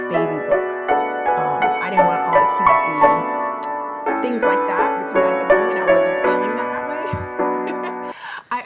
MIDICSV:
0, 0, Header, 1, 2, 480
1, 0, Start_track
1, 0, Tempo, 737101
1, 1289, Tempo, 706714
1, 1290, Time_signature, 6, 3, 24, 8
1, 3689, Tempo, 742574
1, 4649, Tempo, 777202
1, 5340, End_track
2, 0, Start_track
2, 0, Title_t, "Upright piano"
2, 0, Program_c, 0, 0
2, 0, Control_c, 0, 64, 127
2, 0, Note_on_c, 0, 47, 39
2, 0, Note_on_c, 0, 66, 34
2, 0, Note_on_c, 0, 74, 50
2, 72, Note_off_c, 0, 74, 0
2, 81, Note_off_c, 0, 66, 0
2, 90, Note_on_c, 0, 76, 45
2, 104, Note_on_c, 0, 68, 40
2, 329, Note_off_c, 0, 68, 0
2, 335, Note_on_c, 0, 74, 47
2, 347, Note_off_c, 0, 76, 0
2, 350, Note_on_c, 0, 66, 36
2, 571, Note_off_c, 0, 66, 0
2, 576, Note_on_c, 0, 78, 49
2, 578, Note_on_c, 0, 57, 29
2, 579, Note_on_c, 0, 59, 29
2, 582, Note_on_c, 0, 62, 31
2, 588, Note_off_c, 0, 74, 0
2, 593, Note_on_c, 0, 69, 42
2, 811, Note_off_c, 0, 69, 0
2, 819, Note_on_c, 0, 80, 52
2, 826, Note_off_c, 0, 78, 0
2, 834, Note_on_c, 0, 71, 41
2, 1039, Note_off_c, 0, 80, 0
2, 1047, Note_off_c, 0, 71, 0
2, 1054, Note_on_c, 0, 78, 57
2, 1068, Note_on_c, 0, 69, 46
2, 1266, Note_off_c, 0, 47, 0
2, 1279, Note_off_c, 0, 69, 0
2, 1283, Note_on_c, 0, 81, 61
2, 1292, Note_on_c, 0, 42, 42
2, 1295, Note_off_c, 0, 78, 0
2, 1295, Note_on_c, 0, 74, 47
2, 1515, Note_off_c, 0, 74, 0
2, 1526, Note_on_c, 0, 83, 65
2, 1533, Note_off_c, 0, 81, 0
2, 1542, Note_on_c, 0, 74, 50
2, 1754, Note_on_c, 0, 85, 61
2, 1756, Note_off_c, 0, 74, 0
2, 1770, Note_on_c, 0, 76, 49
2, 1771, Note_off_c, 0, 83, 0
2, 1969, Note_off_c, 0, 57, 0
2, 1970, Note_off_c, 0, 59, 0
2, 1971, Note_off_c, 0, 62, 0
2, 1985, Note_off_c, 0, 76, 0
2, 1991, Note_on_c, 0, 81, 60
2, 1998, Note_on_c, 0, 57, 34
2, 2001, Note_off_c, 0, 85, 0
2, 2002, Note_on_c, 0, 59, 31
2, 2004, Note_on_c, 0, 74, 46
2, 2005, Note_on_c, 0, 62, 36
2, 2501, Note_off_c, 0, 81, 0
2, 2507, Note_off_c, 0, 74, 0
2, 2688, Note_off_c, 0, 42, 0
2, 2692, Note_off_c, 0, 57, 0
2, 2694, Note_off_c, 0, 59, 0
2, 2696, Note_off_c, 0, 62, 0
2, 2704, Note_on_c, 0, 69, 57
2, 2714, Note_on_c, 0, 45, 52
2, 2717, Note_on_c, 0, 61, 44
2, 2724, Control_c, 0, 64, 0
2, 2846, Control_c, 0, 64, 127
2, 2936, Note_off_c, 0, 69, 0
2, 2943, Note_off_c, 0, 61, 0
2, 2949, Note_on_c, 0, 71, 63
2, 2961, Note_on_c, 0, 62, 45
2, 3187, Note_off_c, 0, 62, 0
2, 3196, Note_on_c, 0, 69, 57
2, 3205, Note_off_c, 0, 71, 0
2, 3210, Note_on_c, 0, 61, 45
2, 3425, Note_off_c, 0, 69, 0
2, 3433, Note_off_c, 0, 61, 0
2, 3438, Note_on_c, 0, 54, 40
2, 3440, Note_on_c, 0, 57, 36
2, 3443, Note_on_c, 0, 49, 39
2, 3446, Note_on_c, 0, 73, 60
2, 3453, Note_on_c, 0, 66, 49
2, 3677, Note_off_c, 0, 66, 0
2, 3679, Note_on_c, 0, 74, 60
2, 3690, Note_on_c, 0, 66, 46
2, 3697, Note_off_c, 0, 73, 0
2, 3909, Note_off_c, 0, 66, 0
2, 3922, Note_on_c, 0, 73, 68
2, 3927, Note_off_c, 0, 74, 0
2, 3930, Note_on_c, 0, 64, 57
2, 4137, Note_off_c, 0, 45, 0
2, 4138, Note_off_c, 0, 54, 0
2, 4139, Note_off_c, 0, 57, 0
2, 4141, Note_off_c, 0, 49, 0
2, 4149, Note_off_c, 0, 64, 0
2, 4159, Note_on_c, 0, 47, 59
2, 4159, Note_on_c, 0, 71, 60
2, 4168, Note_on_c, 0, 62, 46
2, 4169, Note_off_c, 0, 73, 0
2, 4170, Control_c, 0, 64, 0
2, 4295, Control_c, 0, 64, 127
2, 4883, Note_off_c, 0, 62, 0
2, 4888, Note_on_c, 0, 54, 38
2, 4889, Note_on_c, 0, 59, 39
2, 4893, Note_on_c, 0, 62, 43
2, 5104, Note_off_c, 0, 71, 0
2, 5340, Note_off_c, 0, 47, 0
2, 5340, Note_off_c, 0, 54, 0
2, 5340, Note_off_c, 0, 59, 0
2, 5340, Note_off_c, 0, 62, 0
2, 5340, End_track
0, 0, End_of_file